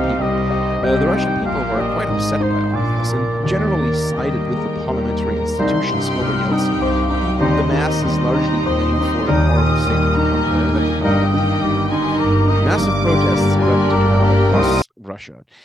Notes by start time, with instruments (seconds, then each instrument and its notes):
Already playing: double bass section C2, grand piano C2 G4 D#5, cello section C3, viola section D#4, violin section C5 G5, oboe F5
0.19 double bass section C2, cello section C3, grand piano G3 G4 D#5, viola section C4, violin section G4 D#5, oboe D#5
0.50 viola section D#4, grand piano G4 D#5, violin section C5 G5
0.81 double bass section C2, cello section C3, grand piano G3 G4 D#5, viola section C4, violin section G4 D#5, oboe G5
1.13 viola section D#4, grand piano G4 D#5, violin section C5 G5
1.45 double bass section A#1, cello section A#2, grand piano A#2, viola section A#3, violin section G4 A#5, oboe F5
1.75 viola section D4, grand piano G4 D5, violin section A#4 G5
1.80 oboe D#5
2.08 double bass section G#1, cello section G#2, grand piano G#2, viola section C4, violin section G#4 D#6
2.40 grand piano D#4 C5, viola section D#4, violin section C5 C6, oboe C5
2.72 double bass section A#1, grand piano A#2, cello section A#2, viola section D4, violin section F4 D6, oboe D5
3.07 viola section A#3, grand piano A#3 A#4, violin section D4 A#5
3.42 double bass section D#2, grand piano D#2, cello section D#3, viola section G3, violin section G4 G5, oboe D5
3.78 viola section A#3, grand piano A#3 A#4, violin section A#4 A#5
4.14 double bass section D#2, cello section D#3, grand piano G3, viola section A#3, violin section G4 G5, oboe D#5
4.18 grand piano A#3 A#4
4.49 viola section G#3, grand piano A#3, violin section A#4 G5 A#5
4.54 grand piano A#4
4.85 double bass section D#2, cello section D#3, viola section G3, grand piano G3 A#3 A#4, violin section G4 G5 A#5
5.22 viola section G#3, grand piano A#3 A#4, violin section A#4 A#5
5.58 cello section C2, grand piano C2, double bass section C2, bassoon G3, french horn section G3 D#4, clarinet D#4, oboe C5, violin section C6
5.89 grand piano G2, viola section C4 D#4, violin section G4 G5
6.20 cello section C2, double bass section C2, grand piano G3, flute F6
6.50 viola section C4 D#4, grand piano D#4, violin section G4 G5, flute D#6
6.79 double bass section C2, cello section C2, grand piano C5, violin section F5, flute D6
7.08 viola section C4 D#4, grand piano D#4, violin section G4 G5
7.38 double bass section D#2, cello section D#2, grand piano D#2, french horn section G3 C4, bassoon G3, viola section C4 D#4, clarinet D#4, violin section G4 D#5, oboe C5, flute C6
7.69 grand piano D#3, viola section C4 D#4, violin section G4 D#5, flute A#5
8.02 cello section D#2, double bass section D#2, grand piano G3, flute C6
8.33 viola section C4 D#4, grand piano D#4, violin section G4 D#5 A#5
8.65 cello section D#2, double bass section D#2, grand piano C5, violin section C6, flute D#6
8.95 viola section C4 D#4, grand piano D#4, violin section G4 D#5
9.27 cello section D#2, double bass section D#2, grand piano D#2, bassoon G3, french horn section G3 D#4, clarinet D#4, oboe A#4, violin section D#6, flute G6
9.56 grand piano A#2, viola section A#3 D#4, violin section G4 D#5, flute F6
9.86 cello section D#2, double bass section D#2, grand piano G3
10.14 grand piano D#4, viola section D#4, violin section G4 D#5 A#5
10.18 viola section A#3
10.45 cello section D#2, double bass section D#2, grand piano A#4, violin section G#5
10.74 viola section A#3 D#4, grand piano D#4, violin section G4 D#5
11.01 double bass section G1, cello section G2, grand piano G2, bassoon G3, french horn section A#3 D#4, viola section A#3 D#4, clarinet D#4, violin section G4 D#5 G5, oboe A#4, flute D#6
11.32 grand piano D#3, viola section A#3 D#4, violin section G4 D#5
11.61 double bass section G1, cello section G2, grand piano G3, flute D6
11.89 viola section A#3 D#4, grand piano D#4, violin section G4 D#5 G#5, flute C6
12.19 double bass section G1, cello section G2, grand piano A#4, violin section A#5, flute D6
12.48 viola section A#3 D#4, grand piano D#4, violin section G4 D#5, flute D#6
12.75 double bass section G1, cello section G2, grand piano G2, bassoon G3, french horn section A#3 G4, clarinet D4, oboe A#4, violin section D6, flute D6
13.05 grand piano D3, viola section A#3 G4, violin section G4 D5, flute C6
13.34 double bass section G1, cello section G2, grand piano G3, flute A#5
13.60 viola section A#3 G4, grand piano D4, violin section G4 D5 G#5, flute C6
13.89 double bass section G1, cello section G2, french horn section A#3 G4, grand piano A#4, violin section G5, flute D6
14.21 viola section A#3 G4, grand piano D4, violin section G4 D5, flute A#5
14.51 grand piano C2, double bass section C2, cello section C3, viola section A#3 D#4, french horn section A#3 G4, clarinet C4, violin section G4 C5 D#6, flute C6